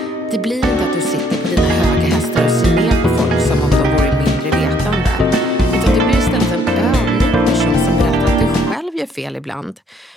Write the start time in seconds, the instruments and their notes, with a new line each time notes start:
Already playing: tine electric piano C4 D#4 G4 A4 D#5
0.63 slap bass D2, clean electric guitar C4 F#4 A4, tine electric piano C4 D4 F#4 A4 D5, kick, snare, crash
1.05 snare
1.18 snare
1.31 snare
1.45 snare
1.57 slap bass E2, tine electric piano A#3 E4 F#4 G#4 D#5, muted clean electric guitar stroke, kick, crash
1.70 clean electric guitar A#3 D#4 G#4
1.83 clean electric guitar A#3 D#4 G#4, kick, closed hi-hat, muted conga
1.97 slap bass E2, muted clean electric guitar stroke
2.11 snare, closed hi-hat, high conga
2.24 muted clean electric guitar stroke
2.36 slap bass B2, clean electric guitar A#3 D#4 G#4, tine electric piano A#3 E4 F#4 G#4 D#5, closed hi-hat, low conga
2.50 muted clean electric guitar stroke
2.64 slap bass E3, muted clean electric guitar stroke, kick, closed hi-hat, muted conga
2.77 clean electric guitar A#3 D#4 G#4, snare
2.90 clean electric guitar A#3 D#4 G#4, kick, closed hi-hat, low conga
3.04 slap bass E2, tine electric piano A#2 E4 F#4 G#4 B4, muted clean electric guitar stroke
3.17 slap bass E2, muted clean electric guitar stroke, snare, closed hi-hat, high conga
3.31 clean electric guitar A#3 D#4 G#4, snare
3.45 slap bass C#2, muted clean electric guitar stroke, open hi-hat, high conga
3.58 muted clean electric guitar stroke
3.71 slap bass C2, tine electric piano C4 D#4 G4 A#4 D#5, muted clean electric guitar stroke, kick, closed hi-hat
3.85 clean electric guitar A#3 D#4 G4
3.98 clean electric guitar A#3 D#4 G4, kick, closed hi-hat, muted conga
4.12 slap bass C2, muted clean electric guitar stroke
4.26 snare, closed hi-hat, high conga
4.39 muted clean electric guitar stroke
4.52 slap bass D#2, clean electric guitar A#3 D#4 G4, tine electric piano C4 D#4 G4 A#4 D#5, closed hi-hat
4.66 muted clean electric guitar stroke
4.79 slap bass F1, muted clean electric guitar stroke, closed hi-hat, muted conga, low conga
4.93 clean electric guitar D#4 F#4 A4
5.06 clean electric guitar D#4 F#4 A4, kick, closed hi-hat
5.19 slap bass F#1, tine electric piano C4 F4 F#4 A4 D#5, muted clean electric guitar stroke
5.32 clean electric guitar D#4 F#4 A4, snare, closed hi-hat, high conga
5.46 muted clean electric guitar stroke
5.59 slap bass B1, muted clean electric guitar stroke, kick, open hi-hat, high conga
5.73 clean electric guitar D#4 F#4 A4
5.86 slap bass A#1, tine electric piano A#3 D4 E4 A4 C5, muted clean electric guitar stroke, kick, closed hi-hat
6.00 clean electric guitar D4 E4 A4
6.13 clean electric guitar D4 E4 A4, kick, closed hi-hat, muted conga
6.27 slap bass A#1, muted clean electric guitar stroke
6.40 snare, closed hi-hat, high conga
6.54 muted clean electric guitar stroke
6.67 slap bass F2, tine electric piano A#3 D4 E4 A4 C5, clean electric guitar D4 E4 A4, snare, closed hi-hat, low conga
6.81 muted clean electric guitar stroke
6.94 slap bass A#2, muted clean electric guitar stroke, kick, closed hi-hat, muted conga
7.07 clean electric guitar D4 E4 A4
7.20 clean electric guitar D4 E4 A4, kick, closed hi-hat, low conga
7.33 slap bass A#1, tine electric piano A#3 D4 E4 A4 C5, muted clean electric guitar stroke
7.46 slap bass A#1, tine electric piano E5, muted clean electric guitar stroke, snare, closed hi-hat, high conga
7.60 clean electric guitar D4 E4 A4
7.74 slap bass F1, tine electric piano G5, muted clean electric guitar stroke, open hi-hat, high conga
7.87 tine electric piano F5, muted clean electric guitar stroke
8.00 slap bass E1, tine electric piano A#3 D4 E4 G4 D5, muted clean electric guitar stroke, kick, closed hi-hat, muted conga
8.13 clean electric guitar A#3 D4 G4
8.27 clean electric guitar A#3 D4 G4, tine electric piano G5, kick, closed hi-hat, muted conga
8.41 slap bass E1, tine electric piano A#5, muted clean electric guitar stroke
8.54 tine electric piano D6, snare, closed hi-hat, high conga
8.67 tine electric piano C6, muted clean electric guitar stroke